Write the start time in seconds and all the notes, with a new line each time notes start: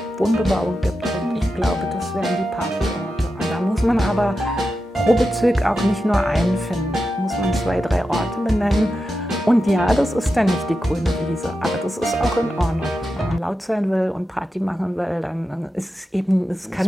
Already playing: A#3 D#4 G4 A#4
0.23 G2 D4, closed hi-hat
0.34 D#2 G4 A#4 D#5
0.44 A#3 D#4 G4 A#4, kick, snare, closed hi-hat
0.83 F2, kick, closed hi-hat
1.02 D#2 A#3 D#4 G4 A#4 D#5, snare, closed hi-hat
1.41 F2 F4, kick, closed hi-hat
1.53 E2
1.62 D#2 A#3 D#4 G4 A#4 G5, kick, snare, closed hi-hat
2.00 F2 G4, closed hi-hat
2.21 A#3 D#4 G4 A#4 D#5 F5, snare, closed hi-hat
2.42 muted fingered electric bass stroke
2.60 G2 D#4 G4 A#4 D#5, closed hi-hat
2.71 G4 A#4 D#5, closed hi-hat
2.80 A#3 D#4 F4 G4 A#4, kick, snare, closed hi-hat
3.19 D#2, kick, closed hi-hat
3.39 F2 A#3 D#4 G4 A#4 D#5, snare, closed hi-hat
3.77 C2 F4, kick, closed hi-hat
3.89 B1
3.97 A#1 A#3 D4 F4 A#4, kick, snare, closed hi-hat
4.37 C2 D4 G5, closed hi-hat
4.45 A#5 C6
4.56 A#3 D4 F4 A#4 D5 G5, snare, closed hi-hat
4.95 D2 D4 F5, closed hi-hat
5.07 A#1 F4 A#4 D5, closed hi-hat
5.16 A#3 D4 F4 A#4, kick, snare, closed hi-hat
5.55 C2, kick, closed hi-hat
5.75 A#1 A#3 D4 F4 G4 A#4 D5, snare, closed hi-hat
6.13 C2 F4 D5, kick, closed hi-hat
6.24 B1
6.33 A#1 A#3 D4 F4 A#4, kick, snare, closed hi-hat
6.73 C2 D4, closed hi-hat
6.93 A#3 D4 F4 A#4 D5 G5, snare, closed hi-hat
7.30 D2 D4 F5, closed hi-hat
7.43 A#1 F4 A#4 D5, closed hi-hat
7.52 A#3 D4 F4 A#4, kick, snare, closed hi-hat
7.90 C2, kick, closed hi-hat
8.11 A#1 A#3 D4 F4 G4 A#4 D5, snare, closed hi-hat
8.49 F2 F4, kick, closed hi-hat
8.60 E2
8.70 D#2 A#3 D#4 G4 A#4, kick, snare, closed hi-hat
9.09 F2 D4, closed hi-hat
9.29 A#3 D#4 G4 A#4 D#5, snare, closed hi-hat
9.67 G2 D4, closed hi-hat
9.78 D#2 G4 A#4 D#5
9.88 A#3 D#4 G4 A#4, kick, snare, closed hi-hat
10.26 F2, kick, closed hi-hat
10.46 D#2 A#3 D#4 G4 A#4 D#5, snare, closed hi-hat
10.84 F2 F4, kick, closed hi-hat
10.95 E2, closed hi-hat
11.05 D#2 A#3 D#4 G4 A#4, kick, snare, closed hi-hat
11.43 F2 G4, closed hi-hat
11.63 A#3 D#4 G4 A#4 C5 D#5, snare, closed hi-hat
12.02 G2 D#4 G4 A#4 F5, closed hi-hat
12.12 D#2 G4 A#4 D#5, closed hi-hat
12.21 A#3 D#4 F4 G4 A#4 D#5, kick, snare, closed hi-hat
12.43 D#3
12.61 D#2, kick, closed hi-hat
12.72 D#2
12.81 A#3 D#4 G4 A#4 D#5, snare
13.01 C2, snare
13.18 B1 F4 D#5, mid tom
13.31 floor tom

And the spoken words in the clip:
Wohnbebauung gibt und mhm. ich glaube, das wären die Partyorte. Da muss man aber pro Bezirk auch nicht nur einen finden. Muss man zwei, drei Orte benennen. Und ja, das ist dann nicht die grüne Wiese, aber das ist auch in Ordnung. Wenn man laut sein will und Party machen will, dann ist es eben, es kann